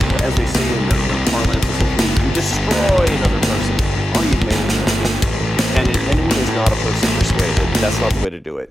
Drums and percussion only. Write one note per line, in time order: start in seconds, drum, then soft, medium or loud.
0.01 kick medium
0.10 kick medium
0.19 kick medium
0.19 crash medium
0.37 kick medium
0.54 snare loud
0.54 crash medium
0.91 kick loud
0.91 crash medium
1.26 snare loud
1.26 crash medium
1.45 kick medium
1.53 kick medium
1.62 kick loud
1.62 crash medium
1.81 kick medium
1.99 snare loud
1.99 crash medium
2.17 kick loud
2.35 crash medium
2.71 snare loud
2.71 crash medium
2.89 kick medium
2.98 kick medium
3.07 kick medium
3.07 crash medium
3.25 kick medium
3.43 snare loud
3.43 crash medium
3.79 kick loud
3.79 crash medium
4.15 snare loud
4.15 crash medium
4.33 kick loud
4.42 kick medium
4.51 kick loud
4.51 snare medium
4.69 snare medium
4.87 snare loud
5.05 snare loud
5.22 kick loud
5.22 crash medium
5.58 snare loud
5.58 crash medium
5.76 kick loud
5.85 kick loud
5.94 kick medium
5.94 crash medium
6.12 kick medium
6.31 snare loud
6.31 crash medium
6.66 kick loud
6.66 crash medium
7.03 snare loud
7.03 crash medium
7.21 kick loud
7.30 kick medium
7.39 kick loud
7.39 crash medium
7.57 kick medium
7.75 snare loud
7.75 crash medium
8.10 kick loud
8.10 crash medium